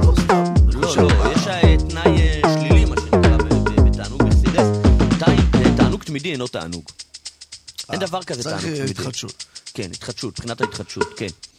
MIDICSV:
0, 0, Header, 1, 3, 480
1, 0, Start_track
1, 0, Tempo, 535714
1, 1464, Time_signature, 4, 2, 24, 8
1, 10313, End_track
2, 0, Start_track
2, 0, Title_t, "Log drum bass"
2, 0, Program_c, 0, 39
2, 0, Note_on_c, 0, 41, 93
2, 252, Note_off_c, 0, 41, 0
2, 263, Note_on_c, 0, 53, 109
2, 500, Note_on_c, 0, 41, 98
2, 514, Note_off_c, 0, 53, 0
2, 867, Note_off_c, 0, 41, 0
2, 880, Note_on_c, 0, 41, 89
2, 978, Note_off_c, 0, 41, 0
2, 1462, Note_on_c, 0, 39, 98
2, 1828, Note_off_c, 0, 39, 0
2, 1841, Note_on_c, 0, 39, 101
2, 2170, Note_off_c, 0, 39, 0
2, 2182, Note_on_c, 0, 51, 105
2, 2414, Note_off_c, 0, 51, 0
2, 2422, Note_on_c, 0, 39, 91
2, 2788, Note_off_c, 0, 39, 0
2, 2802, Note_on_c, 0, 41, 98
2, 2900, Note_off_c, 0, 41, 0
2, 2904, Note_on_c, 0, 39, 103
2, 3135, Note_off_c, 0, 39, 0
2, 3143, Note_on_c, 0, 32, 98
2, 3375, Note_off_c, 0, 32, 0
2, 3383, Note_on_c, 0, 32, 106
2, 3749, Note_off_c, 0, 32, 0
2, 3764, Note_on_c, 0, 32, 94
2, 4092, Note_off_c, 0, 32, 0
2, 4105, Note_on_c, 0, 44, 103
2, 4336, Note_off_c, 0, 44, 0
2, 4342, Note_on_c, 0, 32, 100
2, 4477, Note_off_c, 0, 32, 0
2, 4483, Note_on_c, 0, 32, 89
2, 4580, Note_off_c, 0, 32, 0
2, 4723, Note_on_c, 0, 34, 98
2, 4820, Note_off_c, 0, 34, 0
2, 4963, Note_on_c, 0, 32, 93
2, 5060, Note_off_c, 0, 32, 0
2, 5064, Note_on_c, 0, 34, 89
2, 5198, Note_off_c, 0, 34, 0
2, 5203, Note_on_c, 0, 32, 88
2, 5300, Note_off_c, 0, 32, 0
2, 10313, End_track
3, 0, Start_track
3, 0, Title_t, "Drums"
3, 22, Note_on_c, 9, 36, 101
3, 24, Note_on_c, 9, 82, 85
3, 112, Note_off_c, 9, 36, 0
3, 113, Note_off_c, 9, 82, 0
3, 158, Note_on_c, 9, 82, 54
3, 159, Note_on_c, 9, 38, 69
3, 248, Note_off_c, 9, 82, 0
3, 249, Note_off_c, 9, 38, 0
3, 264, Note_on_c, 9, 46, 62
3, 264, Note_on_c, 9, 82, 103
3, 353, Note_off_c, 9, 46, 0
3, 353, Note_off_c, 9, 82, 0
3, 403, Note_on_c, 9, 82, 59
3, 493, Note_off_c, 9, 82, 0
3, 501, Note_on_c, 9, 36, 115
3, 504, Note_on_c, 9, 82, 78
3, 590, Note_off_c, 9, 36, 0
3, 593, Note_off_c, 9, 82, 0
3, 640, Note_on_c, 9, 82, 63
3, 729, Note_off_c, 9, 82, 0
3, 740, Note_on_c, 9, 37, 101
3, 740, Note_on_c, 9, 46, 62
3, 740, Note_on_c, 9, 82, 104
3, 830, Note_off_c, 9, 37, 0
3, 830, Note_off_c, 9, 46, 0
3, 830, Note_off_c, 9, 82, 0
3, 881, Note_on_c, 9, 82, 51
3, 971, Note_off_c, 9, 82, 0
3, 980, Note_on_c, 9, 82, 77
3, 983, Note_on_c, 9, 36, 99
3, 983, Note_on_c, 9, 39, 97
3, 1070, Note_off_c, 9, 82, 0
3, 1073, Note_off_c, 9, 36, 0
3, 1073, Note_off_c, 9, 39, 0
3, 1121, Note_on_c, 9, 37, 97
3, 1121, Note_on_c, 9, 82, 64
3, 1211, Note_off_c, 9, 37, 0
3, 1211, Note_off_c, 9, 82, 0
3, 1219, Note_on_c, 9, 38, 77
3, 1222, Note_on_c, 9, 46, 55
3, 1222, Note_on_c, 9, 82, 98
3, 1309, Note_off_c, 9, 38, 0
3, 1312, Note_off_c, 9, 46, 0
3, 1312, Note_off_c, 9, 82, 0
3, 1362, Note_on_c, 9, 82, 56
3, 1452, Note_off_c, 9, 82, 0
3, 1462, Note_on_c, 9, 36, 123
3, 1462, Note_on_c, 9, 82, 78
3, 1551, Note_off_c, 9, 82, 0
3, 1552, Note_off_c, 9, 36, 0
3, 1603, Note_on_c, 9, 82, 60
3, 1693, Note_off_c, 9, 82, 0
3, 1702, Note_on_c, 9, 46, 50
3, 1702, Note_on_c, 9, 82, 86
3, 1791, Note_off_c, 9, 46, 0
3, 1791, Note_off_c, 9, 82, 0
3, 1840, Note_on_c, 9, 82, 57
3, 1843, Note_on_c, 9, 37, 92
3, 1930, Note_off_c, 9, 82, 0
3, 1932, Note_off_c, 9, 37, 0
3, 1942, Note_on_c, 9, 36, 94
3, 1945, Note_on_c, 9, 82, 86
3, 2032, Note_off_c, 9, 36, 0
3, 2034, Note_off_c, 9, 82, 0
3, 2080, Note_on_c, 9, 82, 59
3, 2170, Note_off_c, 9, 82, 0
3, 2184, Note_on_c, 9, 37, 104
3, 2186, Note_on_c, 9, 46, 62
3, 2186, Note_on_c, 9, 82, 111
3, 2274, Note_off_c, 9, 37, 0
3, 2275, Note_off_c, 9, 46, 0
3, 2275, Note_off_c, 9, 82, 0
3, 2325, Note_on_c, 9, 82, 59
3, 2415, Note_off_c, 9, 82, 0
3, 2422, Note_on_c, 9, 36, 117
3, 2426, Note_on_c, 9, 82, 79
3, 2512, Note_off_c, 9, 36, 0
3, 2516, Note_off_c, 9, 82, 0
3, 2562, Note_on_c, 9, 82, 63
3, 2652, Note_off_c, 9, 82, 0
3, 2663, Note_on_c, 9, 37, 101
3, 2663, Note_on_c, 9, 46, 61
3, 2663, Note_on_c, 9, 82, 101
3, 2752, Note_off_c, 9, 46, 0
3, 2752, Note_off_c, 9, 82, 0
3, 2753, Note_off_c, 9, 37, 0
3, 2804, Note_on_c, 9, 82, 55
3, 2893, Note_off_c, 9, 82, 0
3, 2901, Note_on_c, 9, 82, 74
3, 2904, Note_on_c, 9, 36, 100
3, 2904, Note_on_c, 9, 39, 98
3, 2991, Note_off_c, 9, 82, 0
3, 2994, Note_off_c, 9, 36, 0
3, 2994, Note_off_c, 9, 39, 0
3, 3042, Note_on_c, 9, 37, 101
3, 3042, Note_on_c, 9, 82, 63
3, 3131, Note_off_c, 9, 37, 0
3, 3131, Note_off_c, 9, 82, 0
3, 3144, Note_on_c, 9, 46, 59
3, 3144, Note_on_c, 9, 82, 98
3, 3233, Note_off_c, 9, 46, 0
3, 3233, Note_off_c, 9, 82, 0
3, 3283, Note_on_c, 9, 37, 102
3, 3285, Note_on_c, 9, 82, 57
3, 3373, Note_off_c, 9, 37, 0
3, 3375, Note_off_c, 9, 82, 0
3, 3384, Note_on_c, 9, 36, 122
3, 3384, Note_on_c, 9, 82, 75
3, 3473, Note_off_c, 9, 36, 0
3, 3473, Note_off_c, 9, 82, 0
3, 3524, Note_on_c, 9, 82, 61
3, 3614, Note_off_c, 9, 82, 0
3, 3623, Note_on_c, 9, 46, 52
3, 3623, Note_on_c, 9, 82, 93
3, 3713, Note_off_c, 9, 46, 0
3, 3713, Note_off_c, 9, 82, 0
3, 3761, Note_on_c, 9, 82, 57
3, 3763, Note_on_c, 9, 37, 91
3, 3851, Note_off_c, 9, 82, 0
3, 3853, Note_off_c, 9, 37, 0
3, 3863, Note_on_c, 9, 36, 100
3, 3864, Note_on_c, 9, 82, 89
3, 3952, Note_off_c, 9, 36, 0
3, 3954, Note_off_c, 9, 82, 0
3, 4000, Note_on_c, 9, 82, 57
3, 4001, Note_on_c, 9, 38, 68
3, 4090, Note_off_c, 9, 82, 0
3, 4091, Note_off_c, 9, 38, 0
3, 4105, Note_on_c, 9, 46, 64
3, 4105, Note_on_c, 9, 82, 106
3, 4195, Note_off_c, 9, 46, 0
3, 4195, Note_off_c, 9, 82, 0
3, 4244, Note_on_c, 9, 82, 59
3, 4334, Note_off_c, 9, 82, 0
3, 4342, Note_on_c, 9, 36, 113
3, 4345, Note_on_c, 9, 38, 61
3, 4346, Note_on_c, 9, 82, 74
3, 4432, Note_off_c, 9, 36, 0
3, 4434, Note_off_c, 9, 38, 0
3, 4436, Note_off_c, 9, 82, 0
3, 4481, Note_on_c, 9, 82, 64
3, 4484, Note_on_c, 9, 38, 60
3, 4571, Note_off_c, 9, 82, 0
3, 4573, Note_off_c, 9, 38, 0
3, 4583, Note_on_c, 9, 46, 59
3, 4583, Note_on_c, 9, 82, 104
3, 4584, Note_on_c, 9, 38, 80
3, 4672, Note_off_c, 9, 46, 0
3, 4672, Note_off_c, 9, 82, 0
3, 4674, Note_off_c, 9, 38, 0
3, 4723, Note_on_c, 9, 82, 51
3, 4724, Note_on_c, 9, 38, 75
3, 4813, Note_off_c, 9, 38, 0
3, 4813, Note_off_c, 9, 82, 0
3, 4823, Note_on_c, 9, 82, 80
3, 4825, Note_on_c, 9, 36, 100
3, 4825, Note_on_c, 9, 38, 93
3, 4913, Note_off_c, 9, 82, 0
3, 4914, Note_off_c, 9, 36, 0
3, 4915, Note_off_c, 9, 38, 0
3, 4963, Note_on_c, 9, 82, 63
3, 4964, Note_on_c, 9, 38, 84
3, 5053, Note_off_c, 9, 82, 0
3, 5054, Note_off_c, 9, 38, 0
3, 5064, Note_on_c, 9, 38, 105
3, 5064, Note_on_c, 9, 46, 58
3, 5064, Note_on_c, 9, 82, 93
3, 5153, Note_off_c, 9, 38, 0
3, 5153, Note_off_c, 9, 46, 0
3, 5153, Note_off_c, 9, 82, 0
3, 5203, Note_on_c, 9, 38, 101
3, 5204, Note_on_c, 9, 82, 56
3, 5292, Note_off_c, 9, 38, 0
3, 5294, Note_off_c, 9, 82, 0
3, 5303, Note_on_c, 9, 82, 66
3, 5393, Note_off_c, 9, 82, 0
3, 5443, Note_on_c, 9, 82, 58
3, 5533, Note_off_c, 9, 82, 0
3, 5544, Note_on_c, 9, 82, 82
3, 5633, Note_off_c, 9, 82, 0
3, 5682, Note_on_c, 9, 82, 55
3, 5771, Note_off_c, 9, 82, 0
3, 5785, Note_on_c, 9, 82, 79
3, 5874, Note_off_c, 9, 82, 0
3, 5920, Note_on_c, 9, 82, 52
3, 6009, Note_off_c, 9, 82, 0
3, 6025, Note_on_c, 9, 82, 99
3, 6114, Note_off_c, 9, 82, 0
3, 6164, Note_on_c, 9, 82, 54
3, 6253, Note_off_c, 9, 82, 0
3, 6265, Note_on_c, 9, 82, 69
3, 6355, Note_off_c, 9, 82, 0
3, 6400, Note_on_c, 9, 82, 61
3, 6490, Note_off_c, 9, 82, 0
3, 6502, Note_on_c, 9, 82, 94
3, 6592, Note_off_c, 9, 82, 0
3, 6642, Note_on_c, 9, 82, 50
3, 6732, Note_off_c, 9, 82, 0
3, 6741, Note_on_c, 9, 82, 73
3, 6831, Note_off_c, 9, 82, 0
3, 6882, Note_on_c, 9, 82, 57
3, 6971, Note_off_c, 9, 82, 0
3, 6984, Note_on_c, 9, 82, 89
3, 7074, Note_off_c, 9, 82, 0
3, 7124, Note_on_c, 9, 82, 53
3, 7213, Note_off_c, 9, 82, 0
3, 7223, Note_on_c, 9, 82, 67
3, 7313, Note_off_c, 9, 82, 0
3, 7362, Note_on_c, 9, 82, 57
3, 7452, Note_off_c, 9, 82, 0
3, 7463, Note_on_c, 9, 82, 81
3, 7552, Note_off_c, 9, 82, 0
3, 7602, Note_on_c, 9, 82, 55
3, 7692, Note_off_c, 9, 82, 0
3, 7705, Note_on_c, 9, 82, 82
3, 7795, Note_off_c, 9, 82, 0
3, 7841, Note_on_c, 9, 82, 53
3, 7931, Note_off_c, 9, 82, 0
3, 7946, Note_on_c, 9, 82, 100
3, 8036, Note_off_c, 9, 82, 0
3, 8084, Note_on_c, 9, 82, 51
3, 8174, Note_off_c, 9, 82, 0
3, 8185, Note_on_c, 9, 82, 70
3, 8275, Note_off_c, 9, 82, 0
3, 8320, Note_on_c, 9, 82, 59
3, 8410, Note_off_c, 9, 82, 0
3, 8422, Note_on_c, 9, 82, 97
3, 8512, Note_off_c, 9, 82, 0
3, 8563, Note_on_c, 9, 82, 49
3, 8652, Note_off_c, 9, 82, 0
3, 8662, Note_on_c, 9, 82, 70
3, 8751, Note_off_c, 9, 82, 0
3, 8803, Note_on_c, 9, 82, 58
3, 8892, Note_off_c, 9, 82, 0
3, 8904, Note_on_c, 9, 82, 86
3, 8994, Note_off_c, 9, 82, 0
3, 9045, Note_on_c, 9, 82, 54
3, 9135, Note_off_c, 9, 82, 0
3, 9144, Note_on_c, 9, 82, 66
3, 9234, Note_off_c, 9, 82, 0
3, 9283, Note_on_c, 9, 82, 60
3, 9373, Note_off_c, 9, 82, 0
3, 9384, Note_on_c, 9, 82, 83
3, 9474, Note_off_c, 9, 82, 0
3, 9522, Note_on_c, 9, 82, 53
3, 9523, Note_on_c, 9, 37, 89
3, 9611, Note_off_c, 9, 82, 0
3, 9613, Note_off_c, 9, 37, 0
3, 9625, Note_on_c, 9, 82, 81
3, 9714, Note_off_c, 9, 82, 0
3, 9760, Note_on_c, 9, 82, 54
3, 9849, Note_off_c, 9, 82, 0
3, 9864, Note_on_c, 9, 37, 95
3, 9865, Note_on_c, 9, 82, 98
3, 9953, Note_off_c, 9, 37, 0
3, 9955, Note_off_c, 9, 82, 0
3, 10005, Note_on_c, 9, 82, 56
3, 10094, Note_off_c, 9, 82, 0
3, 10106, Note_on_c, 9, 82, 72
3, 10195, Note_off_c, 9, 82, 0
3, 10241, Note_on_c, 9, 82, 59
3, 10313, Note_off_c, 9, 82, 0
3, 10313, End_track
0, 0, End_of_file